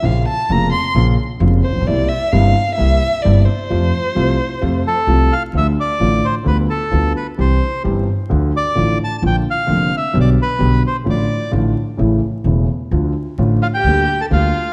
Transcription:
<<
  \new Staff \with { instrumentName = "Bandoneon" } { \time 4/4 \key f \major \tempo 4 = 130 r1 | r1 | r2 r8 a'4 f''8 | \key d \minor e''8 d''4 c''8 b'8 a'4 b'8 |
c''4 r4. d''4 a''16. a''32 | g''8 f''4 e''8 d''8 b'4 c''8 | d''4 r2. | r4. f''16 g''4 a''16 f''4 | }
  \new Staff \with { instrumentName = "Violin" } { \time 4/4 \key f \major f''8 a''8 bes''8 c'''8 r4. c''8 | d''8 e''8 f''4 e''4 d''8 c''8~ | c''2. r4 | \key d \minor r1 |
r1 | r1 | r1 | r4. f'16 g'4 a'16 f'4 | }
  \new Staff \with { instrumentName = "Grand piano" } { \clef bass \time 4/4 \key f \major <bes,, bes, des f bes f'>8 r8 <f,, f, des f bes f'>8 r8 <bes,, bes, des f bes f'>8 r8 <f,, f, des f bes f'>8 r32 a,,32 bes,,32 b,,32 | <c, c g bes e'>8 r8 <g,, g, c g bes e'>8 r8 <c, c g bes e'>8 r8 <g,, g, c g bes e'>8 r8 | <f, c f a f'>8 r8 <c, c f a f'>8 r8 <f, c f a f'>8 r8 <c, c f a f'>8 r8 | \key d \minor <d, d f a f'>8 r8 <a,, a, d f a f'>8 r8 <d, d g b f'>8 r8 <d, d g b f'>8 r8 |
<c, c e g c' g'>8 r8 <g,, g, e g c' g'>8 r8 <d, d f a f'>8 r8 <a,, a, d f a f'>8 r8 | <bes,, bes, d f bes f'>8 r8 <f,, f, d f bes f'>8 r8 <b,, b, d g b g'>8 r8 <b,, b, d g b g'>8 r8 | <a,, a, d f a f'>8 r8 <a,, a, d f a f'>8 r8 <a,, a, cis e a e'>8 r8 <e,, e, cis e a e'>8 r8 | <d, d f a f'>8 r8 <a,, a, d f a f'>8 r8 <d, d g bes g'>8 r8 <d, d g bes g'>8 r8 | }
  \new Staff \with { instrumentName = "Upright bass" } { \clef bass \time 4/4 \key f \major bes,,16. r8 r32 f,,16. r8 r32 bes,,16. r8 r32 f,,16. r16 a,,32 bes,,32 b,,32 | c,16. r8 r32 g,,16. r8 r32 c,16. r8 r32 g,,16. r8 r32 | f,16. r8 r32 c,16. r8 r32 f,16. r8 r32 c,16. r8 r32 | \key d \minor d,16. r8 r32 a,,16. r8 r32 d,16. r8 r32 d,16. r8 r32 |
c,16. r8 r32 g,,16. r8 r32 d,16. r8 r32 a,,16. r8 r32 | bes,,16. r8 r32 f,,16. r8 r32 b,,16. r8 r32 b,,16. r8 r32 | a,,16. r8 r32 a,,16. r8 r32 a,,16. r8 r32 e,,16. r8 r32 | d,16. r8 r32 a,,16. r8 r32 d,16. r8 r32 d,16. r8 r32 | }
>>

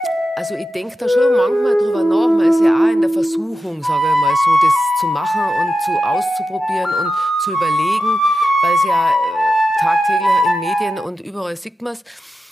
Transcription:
\new Staff \with { instrumentName = "Flute" } { \time 4/4 \key e \mixolydian \tempo 4 = 65 e''8. r16 b'8 gis'8 e'4. r8 | \key b \dorian b''8 cis'''8 b''8 a''8 gis''8 fis''8 a''16 eis'''16 dis'''8 | cis'''8 d'''8 cis'''8 b''8 a''8 gis''8 b''16 a''16 gis''8 | }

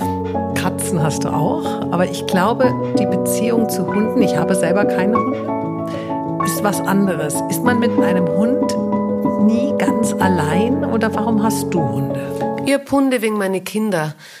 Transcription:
<<
  \new Staff \with { instrumentName = "Felt piano" } { \time 4/4 \key fis \minor \tempo 4 = 95 << { a''8 r2. r8 | b''8 r4. <fis''' d''''>2 | cis'''8 r4. a'''2 | b''8 r2. r8 |
a''8 r2. r8 | } \\ { r16 a'16 <cis'' gis''>16 cis16 cis''16 a'16 <cis'' gis''>16 cis16 a''16 a'16 <cis'' gis''>16 cis16 cis''16 a'16 <cis'' gis''>16 cis16 | r16 b'16 <d'' fis''>16 fis16 d''16 b'16 <d'' fis''>16 fis16 b''16 b'16 <d'' fis''>16 fis16 d''16 b'16 <d'' fis''>16 fis16 | r16 cis''16 <e'' a''>16 e16 e''16 cis''16 <e'' a''>16 e16 cis'''16 cis''16 <e'' a''>16 e16 e''16 cis''16 <e'' a''>16 e16 | r16 b'16 <d'' b''>16 gis16 d''16 b'16 <d'' b''>16 gis16 b''16 b'16 <d'' b''>16 gis16 d''16 b'16 <d'' b''>16 gis16 |
r16 a'16 <cis'' gis''>16 cis16 cis''16 a'16 <cis'' gis''>16 cis16 a''16 a'16 <cis'' gis''>16 cis16 cis''16 a'16 <cis'' gis''>16 cis16 | } >> }
  \new Staff \with { instrumentName = "Felt piano" } { \time 4/4 \key fis \minor fis,8 a4 a8 cis8 a4 a8 | b,8 b4 b8 fis8 b4 b8 | a,8 cis'4 cis'8 e8 cis'4 cis'8 | gis,8 b4 b8 gis8 b4 b8 |
fis,8 a4 a8 cis8 a4 a8 | }
>>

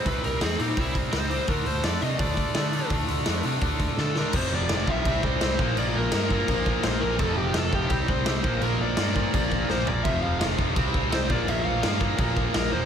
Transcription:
<<
  \new Staff \with { instrumentName = "Overdriven electric guitar" } { \time 4/4 \key bes \lydian \tempo 4 = 168 b'8 bes'8 aes'8 ees'8 e'8 r8 c''4 | bes'8 c''8 d''8 ees''8 d''2 | r2. a'8 bes'8 | c''8 d''8 d''8 e''4 c''4. |
d''8 bes'2~ bes'8 c''8 bes'8 | a'8 g'8 a'8 g'4 c''4. | bes'8 d''2~ d''8 c''8 d''8 | e''8 f''8 f''8 r4. c''8 d''8 |
e''8 f''8 f''8 r4. bes'8 c''8 | }
  \new Staff \with { instrumentName = "Distorted electric guitar" } { \clef bass \time 4/4 \key bes \lydian <c g c'>4 <c g c'>8 <c g c'>8 <c g c'>4 <c g c'>8 <c g c'>8 | <d a d'>4 <d a d'>8 <d a d'>8 <d a d'>4 <d a d'>8 <d a d'>8 | <d a d'>4 <d a d'>8 <d a d'>8 <d a d'>4 <d a d'>8 <d a d'>8 | <f, c f>4 <f, c f>8 <f, c f>8 <c g c'>4 <c g c'>8 <bes, f bes>8 |
<bes, f bes>4 <bes, f bes>8 <bes, f bes>8 <bes, f bes>4 <bes, f bes>8 <bes, f bes>8 | <f, c f>4 <f, c f>8 <f, c f>8 <c g c'>4 <c g c'>8 <bes, f bes>8 | <bes, f bes>4 <bes, f bes>8 <bes, f bes>8 <bes, f bes>4 <bes, f bes>8 <bes, f bes>8 | <f, c f>4 <f, c f>8 <f, c f>8 <c g c'>4 <c g c'>8 <bes, f bes>8 |
<bes, f bes>4 <bes, f bes>8 <bes, f bes>8 <bes, f bes>4 <bes, f bes>8 <bes, f bes>8 | }
  \new Staff \with { instrumentName = "Distorted electric guitar" } { \clef bass \time 4/4 \key bes \lydian r1 | r1 | r1 | <f, c f>4. <f, c f>8 <c g c'>4. <bes, f bes>8~ |
<bes, f bes>4 <bes, f bes>2~ <bes, f bes>8 r8 | <f, c f>4. <f, c f>8 <c g c'>4. <bes, f bes>8~ | <bes, f bes>4 <bes, f bes>2~ <bes, f bes>8 r8 | <f, c f>4. <f, c f>8 <c g c'>4. <bes, f bes>8~ |
<bes, f bes>4 <bes, f bes>2~ <bes, f bes>8 r8 | }
  \new Staff \with { instrumentName = "Picked electric bass" } { \clef bass \time 4/4 \key bes \lydian c,8 c,8 e,8 bes,8 c,4 des,4 | d,8 d,8 f,8 c8 d,4 d4 | d,8 d,8 f,8 c8 d,4 d4 | f,,8 f,,8 f,,8 b,,8 c,8 c,8 c,8 bes,,8 |
bes,,8 bes,,8 g,4 bes,,4 bes,,8 bes,,8 | f,,8 f,,8 f,,8 f,,8 c,8 c,8 c,8 bes,,8 | bes,,8 bes,,8 g,4 bes,,4 bes,,8 bes,,8 | f,,8 f,,8 f,,8 f,,8 c,8 c,8 c,8 bes,,8 |
bes,,8 bes,,8 g,4 bes,,4 bes,,8 e,,8 | }
  \new DrumStaff \with { instrumentName = "Drums" } \drummode { \time 4/4 <hho bd>8 hho8 <hho sn>8 hho8 <hho bd>8 <hho bd>8 <hho sn>8 hho8 | <hho bd>8 hho8 <hho sn>8 hho8 <hho bd>8 <hho bd>8 <hho sn>8 hho8 | <hho bd>8 hho8 <hho sn>8 hho8 <hho bd>8 <hho bd>8 sn8 sn8 | <cymc bd>4 <cymc sn>8 bd8 <cymc bd>8 bd8 <cymc sn>8 bd8 |
cymc4 <cymc sn>8 bd8 <cymc bd>8 bd8 <cymc sn>4 | <cymc bd>4 <cymc sn>8 bd8 <cymc bd>8 bd8 <cymc sn>8 bd8 | cymc4 <cymc sn>8 bd8 <cymc bd>8 bd8 sn8 tomfh8 | <cymc bd>4 <cymc sn>8 bd8 <cymc bd>8 bd8 <cymc sn>8 bd8 |
cymc4 <cymc sn>8 bd8 <cymc bd>8 bd8 <cymc sn>4 | }
>>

